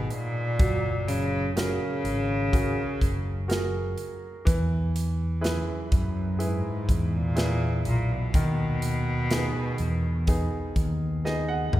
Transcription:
0.00 0.12 B2 loud
0.00 0.56 G#3 medium
0.00 0.62 D#4 medium
0.00 0.61 G#4 medium
0.00 0.61 B4 medium
0.10 1.09 A#2 loud
0.10 closed hi-hat medium
0.59 1.77 F#1 loud
0.59 4.43 F#3 medium
0.59 kick loud
0.59 closed hi-hat medium
1.08 1.56 C#3 loud
1.08 closed hi-hat loud
1.56 3.95 C#3 loud
1.56 2.50 F#4 medium
1.56 2.50 G#4 soft
1.56 2.51 A#4 medium
1.56 snare loud
1.56 closed hi-hat medium
2.04 2.73 G#1 medium
2.04 closed hi-hat medium
2.52 3.46 F#4 medium
2.52 3.47 G#4 soft
2.52 3.47 A#4 medium
2.52 kick loud
2.52 closed hi-hat medium
3.01 3.95 F#1 loud
3.01 kick medium
3.01 closed hi-hat medium
3.48 4.43 F#4 medium
3.48 4.43 G#4 medium
3.48 4.44 A#4 medium
3.48 snare loud
3.48 closed hi-hat medium
3.98 closed hi-hat medium
4.45 5.64 E2 loud
4.45 8.29 E3 medium
4.45 kick loud
4.45 closed hi-hat medium
4.96 closed hi-hat loud
5.41 5.89 F#2 medium
5.41 6.36 E4 medium
5.41 6.36 G#4 soft
5.41 6.37 B4 medium
5.41 snare loud
5.41 closed hi-hat loud
5.92 6.61 F#2 medium
5.92 6.44 F#2 medium
5.92 kick loud
5.92 closed hi-hat medium
6.39 7.34 E4 medium
6.39 7.33 G#4 soft
6.39 7.34 B4 medium
6.39 closed hi-hat medium
6.43 7.17 G#2 loud
6.88 7.82 E2 medium
6.88 kick medium
6.88 closed hi-hat medium
7.16 7.87 A#2 loud
7.36 8.30 E4 medium
7.36 8.31 G#4 medium
7.36 8.31 B4 medium
7.36 snare loud
7.36 closed hi-hat medium
7.85 8.31 B1 medium
7.85 8.14 A#2 loud
7.85 closed hi-hat medium
8.12 11.26 B2 loud
8.34 9.51 D#2 loud
8.34 11.79 D#3 medium
8.34 kick loud
8.34 closed hi-hat medium
8.82 closed hi-hat loud
9.31 10.25 B3 medium
9.31 10.25 D#4 soft
9.31 10.26 G#4 medium
9.31 snare loud
9.31 closed hi-hat loud
9.78 10.48 E2 medium
9.78 closed hi-hat medium
10.27 11.22 B3 soft
10.27 11.22 D#4 soft
10.27 11.22 G#4 medium
10.27 kick medium
10.27 closed hi-hat medium
10.76 11.69 D#2 medium
10.76 kick medium
10.76 closed hi-hat medium
11.25 11.79 B3 medium
11.25 11.79 D#4 soft
11.25 11.79 G#4 medium
11.25 11.47 D#5 medium
11.25 snare medium
11.48 11.79 F#5 medium
11.73 11.79 D#2 medium
11.73 mid tom medium

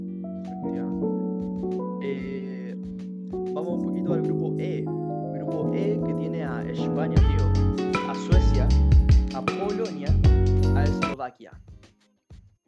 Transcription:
0.00 0.43 F#4 medium
0.24 0.45 E5 medium
0.47 0.62 F#5 medium
0.62 0.88 F#3 medium
0.62 0.89 A#3 medium
0.62 0.89 C#4 medium
0.62 0.90 E4 medium
0.62 0.90 A#4 medium
0.62 0.99 A#5 medium
1.01 1.99 F#3 medium
1.01 1.99 A3 medium
1.01 2.00 B3 medium
1.01 2.00 D4 medium
1.01 1.59 A4 loud
1.01 2.00 A4 medium
1.63 1.77 F#4 medium
1.79 2.18 B4 medium
2.18 2.74 A4 medium
3.33 3.67 F#4 medium
3.69 3.96 F#3 medium
3.69 3.96 A3 medium
3.69 3.97 B3 medium
3.69 3.97 D4 medium
3.69 3.97 E4 medium
4.07 5.06 D#3 medium
4.07 5.06 G#3 medium
4.07 5.07 C4 medium
4.07 5.07 D#4 medium
4.07 4.82 F#4 loud
4.07 4.48 G#4 medium
4.86 5.43 F4 medium
4.86 5.07 F5 medium
4.86 5.07 G#5 medium
5.09 5.24 D5 medium
5.09 5.24 F5 medium
5.24 5.45 C5 soft
5.24 5.45 D#5 medium
5.47 5.99 E4 medium
5.47 5.63 G#4 soft
5.47 5.83 C5 medium
5.62 6.57 E3 medium
5.62 6.57 A#3 medium
5.62 6.57 B3 medium
5.62 6.58 D4 medium
5.62 6.58 G#4 medium
6.02 6.36 E4 medium
6.78 7.04 E3 medium
6.78 7.04 A#3 medium
6.78 7.05 B3 medium
6.78 7.05 D4 medium
6.78 7.05 G#4 medium
7.15 7.68 F#1 loud
7.15 7.42 F#3 medium
7.15 7.42 A3 medium
7.15 7.43 C#4 medium
7.15 7.43 D#4 medium
7.15 7.43 G#4 medium
7.15 7.74 A4 loud
7.15 kick loud
7.15 closed hi-hat medium
7.39 closed hi-hat soft
7.54 8.04 F#3 medium
7.54 8.04 A3 medium
7.54 8.04 C#4 medium
7.54 8.05 D#4 medium
7.54 8.05 G#4 medium
7.54 closed hi-hat medium
7.78 7.92 F#4 medium
7.78 closed hi-hat soft
7.93 8.29 B4 medium
7.93 cross-stick loud
7.93 closed hi-hat medium
8.14 closed hi-hat soft
8.32 8.71 G#1 medium
8.32 9.30 F#3 medium
8.32 9.30 A3 medium
8.32 9.31 C#4 medium
8.32 9.31 D#4 medium
8.32 8.89 A4 medium
8.32 9.31 G#5 medium
8.32 kick medium
8.32 closed hi-hat medium
8.54 closed hi-hat soft
8.70 9.03 C#2 medium
8.70 closed hi-hat medium
8.92 kick medium
8.92 closed hi-hat soft
9.09 kick medium
9.09 closed hi-hat medium
9.31 closed hi-hat soft
9.48 9.82 F#4 medium
9.48 cross-stick loud
9.48 closed hi-hat medium
9.69 closed hi-hat soft
9.85 closed hi-hat medium
10.06 10.22 F1 medium
10.06 closed hi-hat soft
10.23 10.89 F#1 loud
10.23 10.50 F#3 medium
10.23 10.50 A#3 medium
10.23 10.50 C#4 medium
10.23 10.51 E4 medium
10.23 10.98 F#4 loud
10.23 10.51 A#4 medium
10.23 kick loud
10.23 closed hi-hat medium
10.46 closed hi-hat soft
10.62 11.11 F#3 medium
10.62 11.12 A#3 medium
10.62 11.12 C#4 medium
10.62 11.12 E4 medium
10.62 11.13 A#4 medium
10.62 closed hi-hat medium
10.86 closed hi-hat soft
11.02 11.14 E4 medium
11.02 cross-stick loud
11.02 closed hi-hat medium

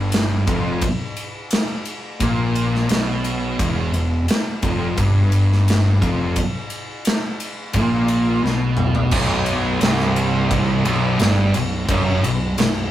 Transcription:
0.00 0.44 G1 medium
0.00 0.46 G2 loud
0.12 snare loud
0.12 ride medium
0.47 0.80 F1 medium
0.47 0.81 F2 loud
0.47 kick loud
0.47 ride medium
0.81 kick loud
0.81 ride medium
1.17 ride medium
1.51 snare loud
1.51 ride loud
1.85 ride medium
2.20 2.86 A#1 medium
2.20 2.89 A#2 loud
2.20 kick loud
2.20 ride medium
2.55 ride medium
2.75 snare soft
2.89 3.55 B1 medium
2.89 3.58 B2 loud
2.89 snare loud
2.89 ride loud
3.24 ride medium
3.59 3.92 E1 loud
3.59 3.93 E2 loud
3.59 kick loud
3.59 ride loud
3.94 4.26 E1 medium
3.94 4.22 E2 medium
3.94 ride medium
4.28 snare loud
4.28 ride loud
4.62 4.95 F1 medium
4.62 4.97 F2 loud
4.62 kick loud
4.62 ride medium
4.97 5.97 G1 medium
4.97 6.01 G2 loud
4.97 kick loud
4.97 ride medium
5.32 ride medium
5.52 snare soft
5.68 snare loud
5.68 ride medium
6.01 6.34 F1 loud
6.01 6.35 F2 loud
6.01 kick loud
6.01 ride medium
6.36 kick loud
6.36 ride loud
6.70 ride medium
7.05 snare loud
7.05 ride loud
7.40 ride medium
7.73 8.40 A#1 medium
7.73 8.43 A#2 loud
7.73 kick loud
7.73 ride medium
8.08 ride medium
8.44 9.09 B1 medium
8.44 9.12 B2 loud
8.44 snare medium
8.77 mid tom loud
8.95 floor tom medium
9.11 9.78 B0 loud
9.11 9.80 B1 loud
9.11 kick loud
9.11 crash loud
9.46 ride medium
9.81 10.81 C1 loud
9.81 10.84 C2 loud
9.81 snare loud
9.81 ride loud
10.16 ride medium
10.51 kick loud
10.51 ride medium
10.85 11.18 B0 medium
10.85 11.19 B1 loud
10.85 ride medium
11.19 11.52 G1 medium
11.19 11.53 G2 loud
11.19 snare loud
11.19 ride loud
11.54 11.87 B0 medium
11.54 11.82 B1 medium
11.54 ride medium
11.88 12.21 F#1 medium
11.88 12.22 F#2 loud
11.88 kick loud
11.88 ride loud
12.23 12.55 B0 medium
12.23 12.51 B1 medium
12.23 ride medium
12.58 12.90 B0 medium
12.58 12.86 B1 medium
12.58 snare loud
12.58 ride loud

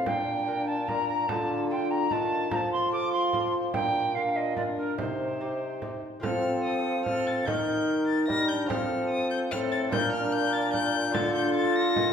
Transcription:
0.06 1.25 A#2 medium
0.06 1.28 A#2 medium
0.06 0.88 D4 medium
0.06 0.88 A#4 medium
0.06 0.68 G5 medium
0.06 frame drum medium
0.47 0.84 D4 soft
0.47 0.84 F4 soft
0.47 0.85 A#4 medium
0.67 0.88 A5 medium
0.87 1.25 D4 medium
0.87 1.28 D4 medium
0.87 1.25 F4 medium
0.87 1.28 A#4 medium
0.87 1.26 A#4 medium
0.87 1.07 A#5 loud
0.87 frame drum soft
1.07 1.29 A#5 medium
1.27 2.12 D3 medium
1.27 2.07 D3 medium
1.27 2.06 F4 medium
1.27 2.07 A4 medium
1.27 1.69 A5 medium
1.27 frame drum medium
1.70 2.07 D4 medium
1.70 2.07 F4 soft
1.70 2.07 A4 medium
1.70 1.91 G5 loud
1.90 2.12 A#5 medium
2.11 2.51 D#3 medium
2.11 2.47 D#3 medium
2.11 2.47 D4 medium
2.11 2.50 F4 medium
2.11 2.48 F4 medium
2.11 2.51 A4 medium
2.11 2.48 A4 medium
2.11 2.50 A5 medium
2.11 frame drum soft
2.51 3.75 F3 medium
2.51 3.70 F3 medium
2.51 3.57 F4 medium
2.51 3.72 A4 medium
2.51 2.71 A5 loud
2.51 2.56 A#5 medium
2.51 frame drum medium
2.72 2.91 C6 medium
2.92 3.29 C4 medium
2.92 3.29 F4 medium
2.92 3.29 A4 medium
2.92 3.11 D6 loud
3.12 3.52 C6 medium
3.33 3.70 C4 medium
3.33 3.70 F4 medium
3.33 3.71 A4 medium
3.33 frame drum medium
3.73 4.81 A#2 medium
3.73 4.94 A#2 soft
3.73 4.14 D4 medium
3.73 4.14 A#4 medium
3.73 4.16 G5 loud
3.73 frame drum medium
4.14 4.53 D4 soft
4.14 4.55 D4 medium
4.14 4.53 F4 soft
4.14 4.55 A#4 medium
4.14 4.53 A#4 medium
4.14 4.37 F5 medium
4.35 4.55 D#5 medium
4.55 5.00 D4 medium
4.55 4.94 D4 medium
4.55 4.95 F4 medium
4.55 5.00 A#4 medium
4.55 4.95 A#4 medium
4.55 4.61 D5 medium
4.55 frame drum soft
4.77 4.96 A#4 medium
4.97 6.00 C3 medium
4.97 5.99 C3 medium
4.97 6.03 D#4 medium
4.97 6.03 G4 medium
4.97 6.00 C5 medium
4.97 frame drum medium
5.41 5.78 C4 soft
5.41 5.78 D#4 soft
5.41 5.78 G4 soft
5.82 6.19 C4 soft
5.82 6.20 D#4 soft
5.82 6.20 G4 medium
5.82 frame drum soft
6.20 7.43 F3 medium
6.20 7.41 C4 medium
6.20 7.02 C4 medium
6.20 7.42 F4 medium
6.20 7.43 A4 medium
6.20 7.02 A4 medium
6.20 6.61 F6 loud
6.20 frame drum medium
6.64 7.05 D#6 loud
7.06 7.46 C4 medium
7.06 7.48 A4 medium
7.06 7.29 F6 loud
7.06 frame drum medium
7.27 7.48 A6 loud
7.43 8.30 D#3 medium
7.43 8.25 D#3 medium
7.43 8.64 D#4 medium
7.43 8.65 A#4 medium
7.43 8.28 A#4 medium
7.43 8.07 G6 loud
7.47 8.27 D#4 medium
7.47 frame drum medium
8.07 8.27 A6 loud
8.28 8.71 G3 medium
8.28 8.66 G3 medium
8.28 8.51 D#4 medium
8.28 8.71 A#4 medium
8.28 8.50 A#6 loud
8.28 frame drum medium
8.48 8.72 D4 medium
8.48 8.68 G6 loud
8.66 9.54 F3 medium
8.66 9.87 C4 medium
8.66 9.87 F4 medium
8.66 9.88 A4 medium
8.66 9.51 A4 medium
8.66 9.09 F6 medium
8.66 frame drum medium
8.70 9.48 F3 medium
8.70 9.51 C4 medium
9.09 9.30 D#6 loud
9.31 9.39 G6 loud
9.51 9.88 A2 medium
9.51 9.95 A2 medium
9.51 9.91 C4 medium
9.51 9.92 A4 medium
9.51 9.59 F6 loud
9.51 frame drum medium
9.72 9.80 A6 loud
9.88 11.10 A#2 medium
9.88 11.09 D4 medium
9.88 11.12 D4 medium
9.88 11.10 F4 medium
9.88 11.10 A#4 medium
9.88 10.11 G6 loud
9.93 11.14 A#2 loud
9.93 11.13 A#4 medium
9.93 frame drum medium
10.12 10.34 F6 loud
10.32 10.55 G6 loud
10.53 10.73 A6 loud
10.73 11.16 G6 loud
10.73 frame drum medium
11.11 11.92 D3 medium
11.11 12.12 D4 medium
11.11 12.12 F4 medium
11.11 12.12 A4 medium
11.11 11.34 A6 loud
11.11 frame drum medium
11.15 11.98 D3 loud
11.15 12.12 F4 loud
11.15 12.12 A4 medium
11.35 11.54 G6 loud
11.54 11.77 A6 loud
11.75 12.12 A#6 loud
11.96 12.12 D#3 medium
11.96 frame drum medium

